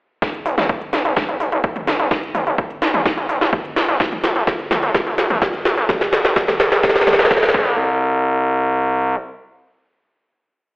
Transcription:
0.22 kick, snare, closed hi-hat
0.34 closed hi-hat
0.46 analog synth bass C2, open hi-hat
0.58 analog synth bass C2, snare, closed hi-hat, mid tom
0.69 kick, closed hi-hat
0.81 closed hi-hat
0.93 analog synth bass C2, snare, open hi-hat
1.05 analog synth bass C2, closed hi-hat
1.17 kick, snare, closed hi-hat, mid tom
1.29 analog synth bass C2, closed hi-hat
1.40 analog synth bass C2, open hi-hat
1.52 analog synth bass C2, closed hi-hat
1.64 kick, closed hi-hat
1.76 closed hi-hat, mid tom
1.87 analog synth bass C2, snare, open hi-hat
2.00 analog synth bass C2, closed hi-hat
2.11 kick, snare, closed hi-hat
2.23 closed hi-hat
2.35 analog synth bass C2, open hi-hat, mid tom
2.47 analog synth bass C2, closed hi-hat
2.58 kick, closed hi-hat
2.70 closed hi-hat
2.82 analog synth bass C2, snare, open hi-hat
2.94 analog synth bass C2, closed hi-hat, mid tom
3.06 kick, snare, closed hi-hat
3.18 analog synth bass C2, closed hi-hat
3.29 analog synth bass C2, open hi-hat
3.41 analog synth bass C2, snare, closed hi-hat
3.53 kick, closed hi-hat, mid tom
3.65 closed hi-hat
3.76 analog synth bass C2, snare, open hi-hat
3.88 analog synth bass C2, closed hi-hat
4.00 kick, snare, closed hi-hat
4.12 closed hi-hat, mid tom
4.24 analog synth bass G#1, snare, open hi-hat
4.36 analog synth bass G#1, closed hi-hat
4.47 kick, snare, closed hi-hat
4.59 closed hi-hat
4.71 analog synth bass G#1, snare, open hi-hat, mid tom
4.83 analog synth bass G#1, closed hi-hat
4.95 kick, snare, closed hi-hat
5.07 analog synth bass G#1, closed hi-hat
5.18 analog synth bass G#1, snare, open hi-hat
5.30 analog synth bass G#1, closed hi-hat, mid tom
5.42 kick, snare, closed hi-hat
5.54 closed hi-hat
5.65 analog synth bass G#1, snare, open hi-hat
5.77 analog synth bass G#1, closed hi-hat
5.89 kick, snare, closed hi-hat, mid tom
6.01 snare, closed hi-hat
6.13 analog synth bass F1, snare, open hi-hat
6.25 analog synth bass F1, snare, closed hi-hat
6.36 kick, snare, closed hi-hat
6.48 snare, closed hi-hat, mid tom
6.60 analog synth bass F1, snare, open hi-hat
6.72 analog synth bass F1, snare, closed hi-hat
6.83 kick, snare, closed hi-hat
6.89 snare
6.96 analog synth bass F1, snare, closed hi-hat
7.01 snare
7.07 analog synth bass D#1, snare, open hi-hat, mid tom
7.13 snare
7.19 analog synth bass F1, snare, closed hi-hat
7.25 snare
7.31 kick, snare, closed hi-hat
7.37 snare
7.43 snare, closed hi-hat
7.49 snare
7.54 analog synth bass C2, kick

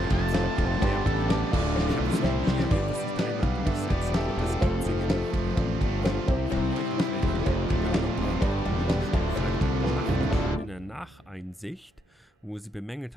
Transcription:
Already playing: distorted electric guitar F2 C3, overdriven electric guitar F2 C3 F3 A3 C4 F4, tonewheel organ A3 F4 C5, upright piano F4 A4 C5 F5
0.09 fingered electric bass F1, distorted electric guitar F2 C3 F3 A3 C4 F4, lead electric guitar A5, kick, ride
0.32 distorted electric guitar F2 C3 F3 A3 C4 F4, upright piano F4 A4 C5 F5, snare, ride, cowbell
0.56 fingered electric bass F1, distorted electric guitar F2 C3 F3, kick, ride
0.80 fingered electric bass G1, distorted electric guitar G2 D3 G3 B3 D4 G4, overdriven electric guitar G2 D3 G3 B3 D4, tonewheel organ B3 G4 D5, lead electric guitar F4, upright piano G4 B4 D5 G5, kick, ride, cowbell
0.84 overdriven electric guitar G4
1.05 fingered electric bass A1, distorted electric guitar G2 D3 G3, lead electric guitar A4, kick, ride
1.28 distorted electric guitar G2 D3 G3 B3 D4 G4, upright piano G4 B4 D5 A5, lead electric guitar D5, snare, ride, cowbell
1.51 fingered electric bass D1, overdriven electric guitar D2 A2 D3 A3 F4, distorted electric guitar D2 A2 D3 A3 F4, tonewheel organ A3 F4 D5, upright piano F4 A4 D5 F5, lead electric guitar D5, kick, crash
1.76 distorted electric guitar D2 A2 D3, snare, cowbell
1.90 snare
1.98 fingered electric bass B1, distorted electric guitar D2 A2 D3 A3 F4
2.13 snare
2.22 fingered electric bass C2, distorted electric guitar C3 G3 C4 E4 G4 C5, overdriven electric guitar C3 G3 C4 E4 G4 C5, tonewheel organ G3 E4 C5, upright piano E4 G4 C5 E5, snare, cowbell
2.42 tonewheel organ C4 D4
2.47 fingered electric bass C2, distorted electric guitar C3 G3 C4, tonewheel organ E4 F4, snare
2.54 tonewheel organ G4 A4
2.58 tonewheel organ B4, snare
2.62 tonewheel organ C5 D5
2.68 fingered electric bass G1, overdriven electric guitar G2 D3 G3 B3 D4, distorted electric guitar G2, upright piano G4 B4 D5, lead electric guitar D5, tonewheel organ E5 F5, kick, crash
2.72 tonewheel organ B3 G4 D5, overdriven electric guitar G4
2.95 distorted electric guitar G3, ride
3.17 distorted electric guitar B3, upright piano G4 B4 D5, snare, ride
3.42 fingered electric bass B1, distorted electric guitar G3, lead electric guitar F5, kick, ride
3.65 fingered electric bass G2, distorted electric guitar D4, upright piano G4 B4 E5, lead electric guitar A4, kick, ride
3.89 fingered electric bass E1, overdriven electric guitar G2 D3 G3 B3 D4 G4, distorted electric guitar B3, lead electric guitar D5, kick, ride
4.12 overdriven electric guitar G2 D3 G3 B3 D4 G4, upright piano G4 B4 E5, distorted electric guitar G4, lead electric guitar A4, snare, ride
4.37 fingered electric bass E1, distorted electric guitar D4, lead electric guitar A4, ride
4.60 fingered electric bass F1, distorted electric guitar F2, overdriven electric guitar F2 C3 F3 A3 C4 F4, tonewheel organ C4 A4 F5, upright piano F4 A4 C5, kick, ride
4.85 fingered electric bass F1, distorted electric guitar F3, ride
4.99 snare
5.08 distorted electric guitar A3, upright piano F4 A4 C5, snare, ride
5.32 fingered electric bass F1, distorted electric guitar F3, kick, ride
5.56 fingered electric bass A1, distorted electric guitar C4, upright piano F4 A4 D5, kick, ride
5.79 fingered electric bass G1, overdriven electric guitar F2 C3 F3 A3 C4 F4, distorted electric guitar A3, kick, ride
6.02 overdriven electric guitar F2 C3 F3 A3 C4 F4, distorted electric guitar F4, upright piano F4 A4 C5, snare, ride
6.27 fingered electric bass C2, overdriven electric guitar C3 G3 C4 E4 G4 C5, distorted electric guitar C3, tonewheel organ C4 G4 E5, upright piano E4 G4 C5, kick, ride
6.51 fingered electric bass C2, distorted electric guitar C3 G3 C4, ride, cowbell
6.75 distorted electric guitar C4, ride
6.97 upright piano E4 G4, distorted electric guitar E4, snare, ride, cowbell
7.22 fingered electric bass E1, distorted electric guitar C4, kick, ride
7.45 fingered electric bass F1, overdriven electric guitar F2 C3 F3 A3 C4 F4, distorted electric guitar F2 C3 F3, tonewheel organ C4 A4 F5, upright piano F4 A4 C5, kick, ride, cowbell
7.69 fingered electric bass D1, distorted electric guitar A3, kick, ride
7.92 upright piano F4 A4 D5, distorted electric guitar F4, snare, ride, cowbell
8.17 fingered electric bass D1, distorted electric guitar C4, ride
8.40 fingered electric bass G1, overdriven electric guitar G2 D3 G3 B3 D4 G4, distorted electric guitar G2 D3 G3, tonewheel organ B3 G4 D5, upright piano G4 B4 D5, kick, ride, cowbell
8.65 fingered electric bass E1, distorted electric guitar G3, ride
8.78 snare
8.87 distorted electric guitar B3, upright piano G4 B4 D5, snare, ride, cowbell
9.11 fingered electric bass D1, distorted electric guitar D2 A2 D3, overdriven electric guitar D2 A2 D3 A3 F4, tonewheel organ A3 F4 D5, upright piano F4 A4 D5, kick, ride
9.35 fingered electric bass F1, distorted electric guitar A3, ride, cowbell
9.59 fingered electric bass C2, distorted electric guitar D3, upright piano A5, kick, ride
9.82 upright piano F4 A4 B4 G5, distorted electric guitar F4, snare, cowbell
10.06 fingered electric bass C2, distorted electric guitar D2 A2 D3 A3, upright piano F5, mid tom
10.21 floor tom
10.30 fingered electric bass D1, distorted electric guitar D2 A2 D3, overdriven electric guitar D2 A2 D3 A3 F4, tonewheel organ A3 F4 D5, upright piano F4 A4 D5, lead electric guitar A4, kick, splash, cowbell

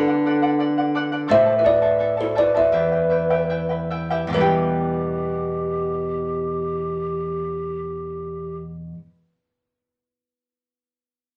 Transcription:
Already playing: nylon-string guitar D3, pan flute D4, kalimba A4
0.08 charango D5 F#5
0.26 charango A4 D5 F#5
0.42 charango A4 D5 F#5
0.59 charango A4 D5 F#5
0.78 charango D5 F#5
0.95 charango A4 D5 F#5
1.12 charango A4 D5 F#5
1.28 nylon-string guitar A2, charango E4 A4 C5 E5 A5, pan flute C5, kalimba E5
1.46 charango E4 A4 A5
1.58 pan flute B4, kalimba E5
1.64 charango E4 A4 E5 A5, pan flute B4, kalimba D5
1.82 charango E4 A4 C5 E5 A5
1.99 charango E4 A4 E5 A5
2.17 charango E4 A4 A5, pan flute A4, kalimba C5
2.35 charango E4 A4 E5 A5, pan flute B4, kalimba D5
2.55 charango E4 A4 C5 E5 A5, pan flute B4, kalimba E5
2.72 nylon-string guitar E2, charango E4 G4 B4 E5 G5
2.92 charango E4 B4 G5
3.10 charango E4 B4 E5 G5
3.30 charango E4 G4 B4 E5 G5
3.50 charango E4 B4 E5 G5
3.69 charango E4 B4 G5
3.91 charango E4 B4 E5 G5
4.10 charango E4 G4 B4 E5 G5
4.27 nylon-string guitar E2 B2, charango G4
4.33 nylon-string guitar E3 G3, charango E4 E5, pan flute G4, kalimba B4
4.38 nylon-string guitar B3 G4, charango B4 G5

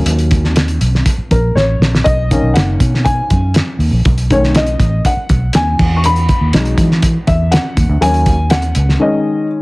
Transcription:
Already playing: upright piano F#3 A#3 C#4
0.06 fingered electric bass D#2, closed hi-hat
0.19 closed hi-hat
0.31 kick, closed hi-hat
0.44 snare
0.56 snare, closed hi-hat
0.68 closed hi-hat
0.81 fingered electric bass B1, closed hi-hat
0.95 snare
1.06 kick, closed hi-hat
1.18 muted fingered electric bass stroke
1.31 fingered electric bass A#1, upright piano A#4, kick, closed hi-hat
1.55 fingered electric bass A1, upright piano C#5, snare
1.79 fingered electric bass A#1, snare
1.95 snare
2.04 fingered electric bass B1, upright piano D#5, kick, closed hi-hat
2.31 upright piano D#3 A#3 C#4, kick, closed hi-hat
2.42 fingered electric bass B1
2.54 fingered electric bass F#1, upright piano F#5, snare, closed hi-hat
2.80 fingered electric bass B2, kick, closed hi-hat
2.95 snare
3.05 upright piano G#5, kick, closed hi-hat
3.30 fingered electric bass F#2, kick, closed hi-hat
3.54 snare, closed hi-hat
3.79 fingered electric bass D#2, open hi-hat
3.91 fingered electric bass A#1
4.05 fingered electric bass B1, kick, closed hi-hat
4.18 closed hi-hat
4.30 upright piano D#3 A3 C#4 C#5, kick, closed hi-hat
4.44 snare
4.55 upright piano D#5, snare, closed hi-hat
4.67 closed hi-hat
4.79 fingered electric bass A1, kick, closed hi-hat
5.05 upright piano F#5, kick, closed hi-hat
5.17 muted fingered electric bass stroke
5.29 fingered electric bass B1, kick, closed hi-hat
5.53 fingered electric bass D#2, upright piano G#5, snare, closed hi-hat
5.79 fingered electric bass E2, kick, crash
5.96 upright piano C#6
6.04 upright piano B5, closed hi-hat
6.16 closed hi-hat
6.29 kick, closed hi-hat
6.41 fingered electric bass D#2
6.53 fingered electric bass B1, upright piano F#3 G#3 D#4, snare, closed hi-hat
6.65 closed hi-hat
6.77 fingered electric bass E3, kick, closed hi-hat
6.91 snare
7.03 kick, closed hi-hat
7.27 fingered electric bass E2, upright piano E5, kick, closed hi-hat
7.51 upright piano F#5, snare, closed hi-hat
7.77 fingered electric bass D#2, kick, closed hi-hat
7.89 fingered electric bass D2
8.01 fingered electric bass D#2, upright piano F#3 A#3 C#4 G#5, closed hi-hat
8.14 closed hi-hat
8.26 kick, closed hi-hat
8.50 upright piano F#5, snare, closed hi-hat
8.62 closed hi-hat
8.75 fingered electric bass C#2, closed hi-hat
8.89 snare
8.99 upright piano D#3 G#3 C#4 D#5

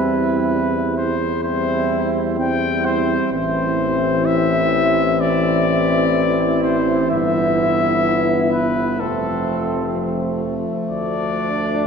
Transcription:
Already playing: bass trombone E2, trombone G3, french horn C4, flugelhorn E4, trumpet B4
0.98 trumpet C5
1.43 trombone G3, french horn C4, flugelhorn E4, trumpet C5
2.39 trombone G3, french horn C4, flugelhorn E4, trumpet G5
2.85 trumpet C5
3.31 bass trombone A1, trombone E3, french horn C4, flugelhorn E4, trumpet C5
4.26 trumpet E5
5.21 trumpet D5
6.64 trumpet C5
7.11 bass trombone G1, french horn B3, trumpet E5
8.53 trumpet B4
9.00 bass trombone F1, trombone F3, french horn A3, flugelhorn C4, trumpet A4
10.91 bass trombone D2, flugelhorn D4, trumpet D5

